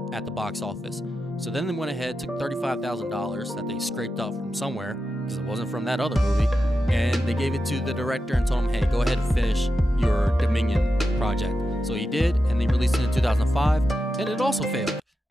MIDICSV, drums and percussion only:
0, 0, Header, 1, 2, 480
1, 0, Start_track
1, 0, Key_signature, -2, "major"
1, 0, Tempo, 483871
1, 348, Time_signature, 4, 2, 24, 8
1, 14877, End_track
2, 0, Start_track
2, 0, Title_t, "Drums"
2, 6108, Note_on_c, 9, 36, 109
2, 6108, Note_on_c, 9, 49, 92
2, 6207, Note_off_c, 9, 36, 0
2, 6207, Note_off_c, 9, 49, 0
2, 6346, Note_on_c, 9, 36, 88
2, 6445, Note_off_c, 9, 36, 0
2, 6472, Note_on_c, 9, 37, 97
2, 6572, Note_off_c, 9, 37, 0
2, 6826, Note_on_c, 9, 36, 93
2, 6925, Note_off_c, 9, 36, 0
2, 7075, Note_on_c, 9, 38, 115
2, 7174, Note_off_c, 9, 38, 0
2, 8265, Note_on_c, 9, 36, 86
2, 8364, Note_off_c, 9, 36, 0
2, 8746, Note_on_c, 9, 36, 96
2, 8754, Note_on_c, 9, 37, 101
2, 8845, Note_off_c, 9, 36, 0
2, 8854, Note_off_c, 9, 37, 0
2, 8995, Note_on_c, 9, 38, 119
2, 9095, Note_off_c, 9, 38, 0
2, 9229, Note_on_c, 9, 36, 97
2, 9329, Note_off_c, 9, 36, 0
2, 9355, Note_on_c, 9, 37, 91
2, 9454, Note_off_c, 9, 37, 0
2, 9708, Note_on_c, 9, 36, 102
2, 9807, Note_off_c, 9, 36, 0
2, 9948, Note_on_c, 9, 36, 99
2, 10047, Note_off_c, 9, 36, 0
2, 10186, Note_on_c, 9, 36, 88
2, 10285, Note_off_c, 9, 36, 0
2, 10313, Note_on_c, 9, 37, 100
2, 10412, Note_off_c, 9, 37, 0
2, 10667, Note_on_c, 9, 36, 89
2, 10766, Note_off_c, 9, 36, 0
2, 10916, Note_on_c, 9, 38, 121
2, 11015, Note_off_c, 9, 38, 0
2, 12105, Note_on_c, 9, 36, 86
2, 12204, Note_off_c, 9, 36, 0
2, 12586, Note_on_c, 9, 36, 91
2, 12594, Note_on_c, 9, 37, 97
2, 12685, Note_off_c, 9, 36, 0
2, 12693, Note_off_c, 9, 37, 0
2, 12835, Note_on_c, 9, 38, 122
2, 12934, Note_off_c, 9, 38, 0
2, 13069, Note_on_c, 9, 36, 98
2, 13168, Note_off_c, 9, 36, 0
2, 13193, Note_on_c, 9, 37, 97
2, 13292, Note_off_c, 9, 37, 0
2, 13547, Note_on_c, 9, 36, 101
2, 13647, Note_off_c, 9, 36, 0
2, 13786, Note_on_c, 9, 42, 71
2, 13886, Note_off_c, 9, 42, 0
2, 14028, Note_on_c, 9, 42, 85
2, 14127, Note_off_c, 9, 42, 0
2, 14152, Note_on_c, 9, 37, 94
2, 14251, Note_off_c, 9, 37, 0
2, 14269, Note_on_c, 9, 42, 78
2, 14368, Note_off_c, 9, 42, 0
2, 14508, Note_on_c, 9, 42, 77
2, 14607, Note_off_c, 9, 42, 0
2, 14748, Note_on_c, 9, 42, 81
2, 14756, Note_on_c, 9, 38, 120
2, 14847, Note_off_c, 9, 42, 0
2, 14855, Note_off_c, 9, 38, 0
2, 14877, End_track
0, 0, End_of_file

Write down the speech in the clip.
at the box office. Mm-hmm. So then they went ahead, took $35,000 that they scraped up from somewhere because it wasn't from that other movie, and they gave it to the director and told him, hey, go ahead and finish your Dominion project. So he did, and they released it in 2005, and it also failed.